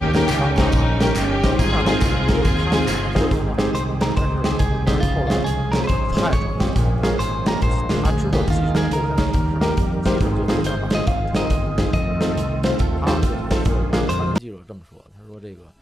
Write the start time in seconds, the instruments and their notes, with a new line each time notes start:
Already playing: fingered electric bass D#2, grand piano D#3, string section A#3 C#4 G4, tonewheel organ A#4 D#5 G5 C#6
0.14 string section A#3 C#4 G4, grand piano C#4 D#4 G4 A#4, snare, closed hi-hat, tambourine
0.29 fingered electric bass C#2, clap, closed hi-hat, tambourine
0.56 string section G3 A#3 D#4, grand piano C#4 D#4 G4 C5, kick, snare, closed hi-hat, tambourine
0.72 fingered electric bass A#1, kick, closed hi-hat, tambourine
1.00 grand piano C#4 D#4 G4 A#4, string section G4, snare, closed hi-hat, tambourine
1.15 fingered electric bass G1, string section A#3 C#4 G4, clap, closed hi-hat, tambourine
1.44 grand piano C#4 D#4 G4 C5, kick, snare, closed hi-hat, tambourine
1.52 grand piano C#4 D#4 G4 C5
1.59 fingered electric bass G#1, grand piano G#2, string section C4 F4 G#4, tonewheel organ G#4 F5 C6, kick, closed hi-hat, tambourine
1.86 grand piano C4 D#4 F4 G#4, string section G#4, snare, closed hi-hat, tambourine
2.01 fingered electric bass C2, string section G#4, kick, clap, closed hi-hat, tambourine
2.28 grand piano C4 D#4 F4 G#4, string section A#4, kick, snare, closed hi-hat, tambourine
2.45 fingered electric bass D#2, string section C4 F4 G#4, kick, closed hi-hat, tambourine
2.72 grand piano C4 D#4 F4 G#4, snare, closed hi-hat, tambourine
2.87 fingered electric bass G1, clap, closed hi-hat, tambourine
3.15 grand piano C4 D#4 F4 G#4, kick, snare, closed hi-hat, tambourine
3.23 grand piano C4 D#4 F4 G#4
3.30 fingered electric bass G#1, grand piano G#2, tonewheel organ D#3 G#3 C4 G4 G#4, kick, closed hi-hat
3.58 grand piano C4 D#4 G4 G#4, snare, closed hi-hat
3.74 fingered electric bass C2, clean electric guitar C5, closed hi-hat
4.01 grand piano C4 D#4 G4 G#4, clean electric guitar A#4, snare, closed hi-hat
4.17 fingered electric bass C#2, clean electric guitar C5, kick, closed hi-hat
4.44 grand piano C4 D#4 G4 G#4, snare, closed hi-hat
4.59 fingered electric bass C2, clean electric guitar G#4, kick, closed hi-hat
4.87 grand piano C4 D#4 G4 G#4, clean electric guitar G4, kick, snare, closed hi-hat
5.00 fingered electric bass C#2, grand piano C#3, tonewheel organ F3 C#4 G#4, clean electric guitar F4, kick, closed hi-hat
5.27 grand piano C4 C#4 G#4, clean electric guitar F4, snare, closed hi-hat
5.31 grand piano F4
5.44 fingered electric bass C2, clean electric guitar G#4, closed hi-hat
5.72 grand piano C4 C#4 F4 G#4, clean electric guitar A#4, snare, closed hi-hat
5.84 clean electric guitar B4 C5
5.89 fingered electric bass G#1, kick, closed hi-hat
6.17 grand piano C4 C#4 F4 G#4, snare, closed hi-hat
6.33 fingered electric bass G#1, clean electric guitar C#5, kick, closed hi-hat
6.60 grand piano C4 C#4 F4 G4, kick, snare, closed hi-hat
6.76 fingered electric bass A#1, grand piano A#2, tonewheel organ F3 A#3, kick, closed hi-hat
7.03 grand piano A#3 C#4 F4 G#4, snare, closed hi-hat
7.18 fingered electric bass G#1, clean electric guitar C5, closed hi-hat
7.46 grand piano A#3 C#4 F4 G4, clean electric guitar A#4, snare, closed hi-hat
7.62 fingered electric bass A#1, grand piano A#2, tonewheel organ D4, clean electric guitar C5, kick, closed hi-hat
7.89 fingered electric bass D2, grand piano A#3 D4 F4 G#4, snare, closed hi-hat
8.05 fingered electric bass D2, clean electric guitar G#4, kick, closed hi-hat
8.33 grand piano A#3 D4 F4 G#4, clean electric guitar G4, kick, snare, closed hi-hat
8.48 fingered electric bass D#2, grand piano D#3, tonewheel organ D#3 G#3 A#4, clean electric guitar F4, kick, closed hi-hat
8.75 grand piano A#3 D#4 G#4 A#4, clean electric guitar G#4, snare, closed hi-hat
8.91 fingered electric bass C#2, clean electric guitar A#4, closed hi-hat
9.17 grand piano A#3 D#4 G#4 C#5, kick, snare, closed hi-hat
9.33 fingered electric bass D#2, grand piano D#3, tonewheel organ G3 G4, kick, closed hi-hat
9.61 grand piano A#3 D#4 G4 A#4, snare, closed hi-hat
9.77 fingered electric bass F2, kick, closed hi-hat
10.05 grand piano A#3 D#4 G4 C5, kick, snare, closed hi-hat
10.20 fingered electric bass G#1, grand piano G#2, tonewheel organ D#3 G#3 C4 F4 G#4, kick, closed hi-hat
10.48 grand piano C4 D#4 F4 G#4, snare, closed hi-hat
10.63 fingered electric bass G1, clean electric guitar C5, closed hi-hat
10.90 grand piano C4 D#4 F4 G#4, snare, closed hi-hat
10.95 clean electric guitar D#5
11.07 fingered electric bass G#1, clean electric guitar F5, kick, closed hi-hat
11.35 grand piano C4 D#4 F4 A#4, clean electric guitar D#5, snare, closed hi-hat
11.50 fingered electric bass G1, kick, closed hi-hat
11.78 grand piano C4 D#4 F4 G#4, kick, snare, closed hi-hat
11.93 fingered electric bass F2, tonewheel organ A3 A4, clean electric guitar D#5, kick, closed hi-hat
12.21 grand piano C4 D#4 F4 A4, snare, closed hi-hat
12.36 fingered electric bass C2, closed hi-hat
12.63 grand piano C4 D#4 F4 C5, snare, closed hi-hat
12.79 fingered electric bass D#2, clean electric guitar F4 A4, kick, closed hi-hat
13.07 grand piano C4 D#4 F4 G4, clean electric guitar A4 C5, snare, closed hi-hat
13.23 fingered electric bass A1, clean electric guitar F4, kick, closed hi-hat
13.51 grand piano C4 D#4 F4 A4, kick, snare, closed hi-hat
13.65 fingered electric bass A#1, grand piano A#2, tonewheel organ D3 G#3 A#3 G#4, kick, closed hi-hat
13.93 grand piano A#3 D4 F4 G#4, snare, closed hi-hat
14.09 fingered electric bass F2, clean electric guitar C5, closed hi-hat